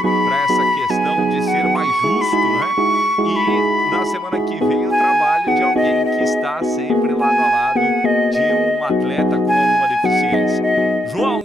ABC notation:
X:1
M:4/4
L:1/16
Q:"Swing 16ths" 1/4=105
K:B
V:1 name="Flute"
b6 g4 f2 c'3 b- | b2 c'4- c' b6- b z2 | z2 g4 f2 d2 d4 z2 | z2 g4 f2 d2 d4 z2 |
z2 g4 f2 d2 d4 z2 |]
V:2 name="Synth keys"
[F,B,DFG] z2 [F,B,DFG] z2 [F,B,DFG] z [F,B,DFG]3 [F,B,DFG] z2 [G,DEFG] z | [G,DEFG] z2 [G,DEFG] z2 [G,DEFG] z [G,DEFG]3 [G,DEFG] z2 [G,DEFG] z | [B,DFG]4 z2 [B,DFG] z [B,DFG]3 [B,DFG] z2 [B,DFG] z | [A,B,FG]4 z2 [A,B,FG] z [A,B,FG]3 [A,B,FG] z2 [F,B,DFG] z |
[F,B,DFG]4 z2 [F,B,DFG] z [F,B,DFG]3 [F,B,DFG] z2 [G,DEFG] z |]